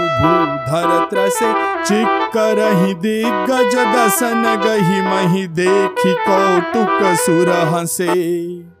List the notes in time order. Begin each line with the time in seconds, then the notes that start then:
Already playing: E5
0.23 E4 G4 B4
0.82 E4 G4 B4
1.14 B4
1.35 A4
1.43 E4 G4 B4
1.54 G4
1.75 E4
1.90 F#4
2.03 E4 G4 B4
2.19 A4
2.35 B4
2.64 D#4 F#4 B4
3.23 D#4 F#4 B4
3.56 B4
3.76 A4
3.84 E4 G4 B4
3.96 G4
4.16 E4
4.30 G4
4.44 E4 G4 B4
4.60 B4
4.75 A4
5.05 D#4 F#4 B4
5.66 D#4 F#4 B4
5.96 B4
6.17 A4
6.26 E4 G4 B4
6.37 G4
6.57 E4
6.72 F#4
6.87 E4 G4 B4
7.03 A4
7.18 B4
7.47 D#4 F#4 B4
8.07 D#4 F#4 A4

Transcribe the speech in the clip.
भू धर त्रसे चिक्कर ही दिग्गज दसन गही मही देखी कौतुक सुर हसे